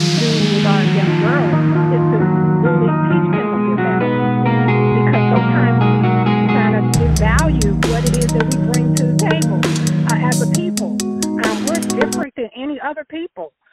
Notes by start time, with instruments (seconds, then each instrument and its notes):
Already playing: tine electric piano D#3 F#3, clean electric guitar F3 F4, downlifter
0.17 clean electric guitar D#4 D#5, tine electric piano D#4
0.40 clean electric guitar G#3 G#4, tine electric piano A#3
0.62 tine electric piano D#3
0.84 tine electric piano F3, clean electric guitar F#3 F#4
1.07 clean electric guitar F3 F4, tine electric piano D#4
1.30 tine electric piano A#3
1.52 tine electric piano D#3, clean electric guitar D#4 D#5
1.75 clean electric guitar F3 F4
1.98 tine electric piano D#4
2.20 clean electric guitar F#3 F#4, tine electric piano A#3
2.43 tine electric piano D#3
2.65 clean electric guitar F3 F4, tine electric piano F#3
2.88 clean electric guitar D#4 D#5, tine electric piano D#4
3.10 clean electric guitar F3 F4, tine electric piano F#3
3.33 ambient pad B2 G#4 F#5, tine electric piano G#3, clean electric guitar G#3 G#4
3.55 tine electric piano B3
3.78 clean electric guitar F#3 F#4, tine electric piano F#4
4.00 clean electric guitar B3 B4, tine electric piano D#4
4.23 tine electric piano G#3
4.46 clean electric guitar A#3 A#4, tine electric piano B3
4.68 clean electric guitar G#3 G#4, tine electric piano F#4
4.91 tine electric piano B2
5.13 tine electric piano G#3, clean electric guitar G#3 G#4, ambient pad A#4
5.36 tine electric piano F#3, clean electric guitar A#3 A#4
5.58 tine electric piano F#4
5.81 clean electric guitar G#3 G#4, tine electric piano D#4
6.03 clean electric guitar F#3 F#4, tine electric piano G#3
6.26 clean electric guitar G#3 G#4, tine electric piano B3
6.49 clean electric guitar G#3 G#4, tine electric piano F#4
6.71 tine electric piano B3
6.94 tine electric piano D#3, closed hi-hat, impact
7.16 tine electric piano F#3, closed hi-hat
7.39 tine electric piano D#4, closed hi-hat
7.62 tine electric piano A#3, closed hi-hat
7.84 tine electric piano D#3, snare, closed hi-hat
8.06 tine electric piano F#3, closed hi-hat
8.14 closed hi-hat
8.22 closed hi-hat
8.29 tine electric piano D#4, closed hi-hat
8.40 cross-stick
8.52 tine electric piano F#3, closed hi-hat
8.74 tine electric piano D#3, closed hi-hat
8.96 tine electric piano F#3, closed hi-hat
9.19 tine electric piano D#4, closed hi-hat
9.31 cross-stick
9.42 tine electric piano A#3, closed hi-hat
9.64 tine electric piano D#3, snare, closed hi-hat
9.76 closed hi-hat
9.87 tine electric piano F#3, closed hi-hat
10.09 tine electric piano D#4, closed hi-hat
10.32 tine electric piano F#3, open hi-hat
10.54 tine electric piano G#3, closed hi-hat
10.77 tine electric piano B3, closed hi-hat
11.00 tine electric piano F#4, closed hi-hat
11.23 tine electric piano D#4, closed hi-hat
11.45 tine electric piano G#3, snare, closed hi-hat
11.67 tine electric piano B3, closed hi-hat
11.75 closed hi-hat
11.83 closed hi-hat
11.90 tine electric piano F#4, closed hi-hat
12.01 cross-stick
12.13 tine electric piano B3, closed hi-hat